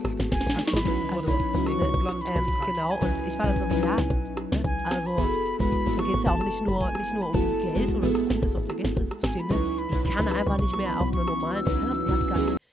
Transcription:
Already playing: G#3 A3 B3 E4 F#4 G#4 A4 B4
0.05 G#1, cross-stick, shaker
0.20 G#1, snare, shaker
0.32 F#1 G#5, kick, snare, shaker
0.41 snare
0.46 A1, snare, shaker
0.59 snare, open hi-hat, shaker
0.66 C#6, snare
0.73 G#1 B5, snare, shaker
0.84 C#2 F#3 C#4 D#4 E4 B4, kick, crash
1.00 shaker
1.13 shaker
1.26 B1 F#3 C#4 D#4 E4 C#5 B5, kick, shaker
1.40 kick, shaker
1.53 C#2 F#3 C#4 D#4 E4 F#4, shaker
1.66 C#6, cross-stick, shaker
1.81 C#2, shaker
1.94 B1, kick, shaker
2.09 cross-stick, shaker
2.21 B5, shaker
2.36 B1, shaker
2.48 kick, shaker
2.62 cross-stick, shaker
2.75 C#2, open hi-hat, shaker
2.90 G#5, shaker
3.01 C#2 F#3 C#4 D#4 E4 B4, kick, shaker
3.17 shaker
3.29 shaker
3.43 B1 F#3 C#4 D#4 E4 B4, kick, shaker
3.56 kick, shaker
3.70 C#2 F#3 C#4 D#4 E4 B4, shaker
3.83 cross-stick, shaker
3.98 C#2, snare, shaker
4.10 B1, kick, shaker
4.25 shaker
4.37 cross-stick, shaker
4.52 C#2, snare, shaker
4.64 C#2 G#5, kick, shaker
4.79 shaker
4.91 B1, cross-stick, snare, open hi-hat, shaker
5.06 B5, shaker
5.17 F#1 B3 E4 F#4 G#4 A4, kick, shaker
5.33 shaker
5.45 shaker
5.59 F#1 G#3 B3 E4 F#4 B4 B5, kick, shaker
5.72 kick, shaker
5.86 G#1 A3 B3 E4 F#4 A4, shaker
5.99 C#6, cross-stick, shaker
6.14 G#1, shaker
6.26 F#1 A5, kick, shaker
6.41 cross-stick, shaker
6.53 shaker
6.68 F#1 B5, shaker
6.80 G#5, kick, shaker
6.95 cross-stick, shaker
7.07 G#1, open hi-hat, shaker
7.22 B5, shaker
7.33 F#1 A3 B3 E4 F#4 A4 A5, kick, shaker
7.49 shaker
7.61 shaker
7.75 F#1 G#3 B3 E4 F#4 G#4, shaker
7.88 kick, shaker
8.02 G#1 B3 E4 F#4 G#4 A4, shaker
8.15 cross-stick, shaker
8.30 G#1, snare, shaker
8.42 F#1, kick, shaker
8.57 G#1, shaker
8.70 cross-stick, shaker
8.84 G#1, snare, shaker
8.97 F#1, kick, shaker
9.11 cross-stick, shaker
9.23 G#1 G#5, cross-stick, snare, open hi-hat, shaker
9.39 B5, shaker
9.49 C#2 C#3 E3 F#3 B3 C#4 D#4 E4 F#4 B4 C#6, kick, shaker
9.66 shaker
9.78 B5, shaker
9.91 B1 F#3 C#4 D#4 E4 B4, kick, shaker
10.05 B5, kick, shaker
10.18 C#2 F#3 C#4 D#4 E4 B4, shaker
10.31 cross-stick, shaker
10.46 C#2 C#6, shaker
10.59 B1 C#6, kick, shaker
10.73 cross-stick, shaker
10.86 B5, shaker
11.01 B1, shaker
11.13 C#6, kick, shaker
11.28 cross-stick, shaker
11.40 C#2, open hi-hat, shaker
11.55 E6, shaker
11.65 C#2 F#3 C#4 D#4 E4 B4, kick, shaker
11.82 shaker
11.94 shaker
12.07 B1 F#3 C#4 D#4 E4 F#4, kick, shaker
12.21 kick, shaker
12.34 C#2 F#3 C#4 D#4 E4 G#4, shaker
12.48 cross-stick, shaker

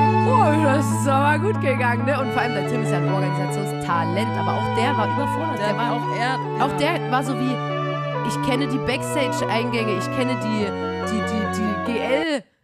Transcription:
Already playing: A2 A4 A5
0.06 F#4
0.28 D4
0.48 E4
0.70 C#4
0.91 E4
1.11 C#4
1.33 E4
1.55 C#4
1.78 E4
2.00 C#4
2.20 D3 A3 A4 F#5
2.44 D4
2.65 F#4 E5
2.88 A4
3.07 F#4 B4 F#5
3.30 D4
3.48 A3 A4
3.72 D4
3.90 A2 C#4 B4 G5
4.13 E4
4.34 G4
4.56 A4
4.76 G4
4.99 E4
5.17 C#4 A5
5.40 E4 G5
5.60 D3 A3 F#5
5.82 D4
6.02 F#4 B5
6.25 A4
6.44 F#4 A4 A5
6.65 D4
6.87 A3 G5
7.08 D4
7.28 F#4 D5 F#5
7.49 A4
7.70 F#4 E5
7.93 D4
8.13 A3 B4 D5
8.34 D4
8.54 F#4 A4
8.75 A4
8.96 B2 B3 B4 E5
9.18 D4
9.39 F#4 D5
9.59 A4
9.79 F#4 C#5 E5
10.01 D4
10.21 B3 B4
10.40 D4
10.59 F#2 C#4 A#4 F#5
10.81 E4
11.01 F#4 D5
11.23 A#4
11.45 F#4 C#5
11.66 E4
11.86 C#4 A#4 G5
12.08 E4

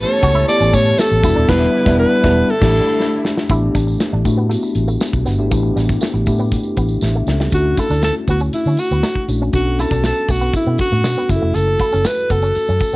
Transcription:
Already playing: E3 A3 B3 C#4 E4 G4 A4 C#5
0.23 C#2 F#4, kick, closed hi-hat, tambourine
0.35 E4
0.48 A3 B3 C#4 E4 G4 D5, muted clean electric guitar stroke, closed hi-hat, tambourine
0.60 A1 C#4, tambourine
0.73 A2 C#4 C#5, kick, closed hi-hat, tambourine
0.86 tambourine
0.98 A4, muted clean electric guitar stroke, snare, closed hi-hat, tambourine
1.11 A1
1.22 E1 D3 G3 B3 D4 E4 F#4, kick, snare, closed hi-hat, tambourine
1.36 D#1 D4
1.48 E1 G3 B3 D4 E4 B4, kick, snare, crash
1.85 E1 G3 B3 D4 E4, kick, snare
1.99 B4
2.23 E1 G3 B3 D4 E4, kick, snare
2.47 D3 G3 A3 E4 A4
2.61 A1 A3 D4 E4 G4, kick, snare, crash
3.00 snare
3.25 snare
3.37 snare
3.49 A1 A3 B3 D4 E4 G4, kick, closed hi-hat, tambourine
3.74 A1 D4, kick, snare, closed hi-hat, tambourine
3.87 muted clean electric guitar stroke, tambourine
4.00 snare, closed hi-hat, tambourine
4.12 A1 D4
4.25 A2 A3 B3 D4 E4 F#4, muted clean electric guitar stroke, kick, closed hi-hat, tambourine
4.37 B3
4.49 A3, closed hi-hat, tambourine
4.63 muted clean electric guitar stroke, tambourine
4.75 A1, closed hi-hat, tambourine
4.88 A3, tambourine
5.01 snare, closed hi-hat, tambourine
5.13 B1, kick
5.25 G1 B3, snare, closed hi-hat, tambourine
5.38 G#1 A3 B3 D4 E4 G4
5.51 A1 A3 B3 D4 E4 G4, kick, closed hi-hat, tambourine
5.63 muted clean electric guitar stroke
5.76 A1 G3, snare, closed hi-hat, tambourine
5.89 kick, snare, tambourine
6.01 A3, snare, closed hi-hat, tambourine
6.14 A1, muted clean electric guitar stroke
6.26 A2 A3 B3 D4 E4 G4, kick, closed hi-hat, tambourine
6.38 B3, tambourine
6.51 kick, closed hi-hat, tambourine
6.63 tambourine
6.77 A1 B3, kick, closed hi-hat, tambourine
6.89 tambourine
7.01 A1 G4 E5, snare, tambourine
7.15 A3
7.27 C#2 C#4 A4, muted clean electric guitar stroke, snare, tambourine
7.40 G3, snare
7.51 D2 A3 C#4 D4 E4 F4 F#4, kick, closed hi-hat, tambourine
7.60 F#4
7.65 muted clean electric guitar stroke
7.77 E4 A4, kick, snare, closed hi-hat, tambourine
7.90 D2 D4, snare, tambourine
8.03 A4, muted clean electric guitar stroke, snare, closed hi-hat, tambourine
8.28 D2 B3 F#4, kick, closed hi-hat, tambourine
8.40 C#4, tambourine
8.53 E4, closed hi-hat, tambourine
8.66 D3 C#4, tambourine
8.77 F#4, muted clean electric guitar stroke, closed hi-hat, tambourine
8.91 D2 B3, tambourine
9.03 A3, snare, closed hi-hat, tambourine
9.15 kick
9.28 A#1 A3 C#4 D4 E4 F#4, muted clean electric guitar stroke, closed hi-hat, tambourine
9.42 C#4
9.53 B1 B3 C#4 D4 F#4 A4, kick, closed hi-hat, tambourine
9.67 muted clean electric guitar stroke
9.79 E4 A4, snare, closed hi-hat, tambourine
9.91 B1 D4, kick, snare, tambourine
10.04 A4, muted clean electric guitar stroke, snare, closed hi-hat, tambourine
10.28 B1 A3 F#4, kick, closed hi-hat, tambourine
10.41 B3, tambourine
10.54 E4, muted fingered electric bass stroke, kick, closed hi-hat, tambourine
10.67 B2 B3
10.78 F#4, muted clean electric guitar stroke, kick, closed hi-hat, tambourine
10.92 A2 A3, tambourine
11.04 B2, snare, closed hi-hat, tambourine
11.18 B3
11.29 F#1 A3 C#4 E4 F#4 G#4, muted clean electric guitar stroke, kick, snare, closed hi-hat, tambourine
11.36 A4
11.42 F1 A3
11.54 F#1 A4, closed hi-hat, tambourine
11.68 muted clean electric guitar stroke
11.79 E4, kick, snare, closed hi-hat, tambourine
11.92 F#1 C#4, tambourine
12.04 B4, muted clean electric guitar stroke, snare, closed hi-hat, tambourine
12.30 F#1 B3 A4, kick, closed hi-hat, tambourine
12.42 C#4, tambourine
12.55 muted fingered electric bass stroke, closed hi-hat, tambourine
12.68 F#2 C#4, tambourine
12.80 muted clean electric guitar stroke, kick, closed hi-hat, tambourine
12.93 tambourine

